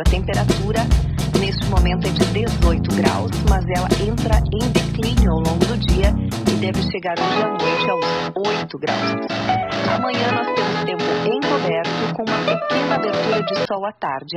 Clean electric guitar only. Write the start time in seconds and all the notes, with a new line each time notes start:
7.21 F#4
7.36 G#4
7.64 B4
7.77 B4
9.49 F#5
9.63 E5
9.76 C#5
9.90 E5
10.04 C#5
10.20 B4
10.32 G#4
10.47 B4
10.62 G#4
10.75 G#4
12.48 E5
12.62 D5
12.77 B4
12.91 E5
13.06 D5
13.19 B4
13.32 E5
13.47 D5
13.60 B4